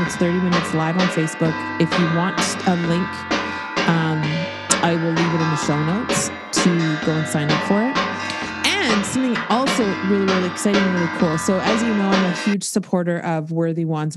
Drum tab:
CC |------------------|------------------|------------------|x-----------------|
RD |x-----x-----x-----|x-----x-----x--x--|x-----x-----x-----|------x-----x--x--|
SD |------o-----o-----|------o-----o-----|------o-----o-----|------o-----o-----|
T1 |------------------|------------------|------------------|------------------|
T2 |------------------|------------------|------------------|------------------|
BD |o-----------------|o-----------------|o-----------------|o-----------------|

CC |------------------|------------------|------------------|------------------|
RD |x-----x-----x--x--|x-----x-----x--x--|x-----x-----------|x-----x-----x--x--|
SD |------o-----o-----|------o-----o-----|------o---------o-|------o-----o-----|
T1 |------------------|------------------|------------o-----|------------------|
T2 |------------------|------------------|--------------o---|------------------|
BD |o-----------------|o-----------------|o-----------------|o-----------------|

CC |------------------|
RD |x-----x-----x--x--|
SD |------o-----o-----|
T1 |------------------|
T2 |------------------|
BD |o-----------------|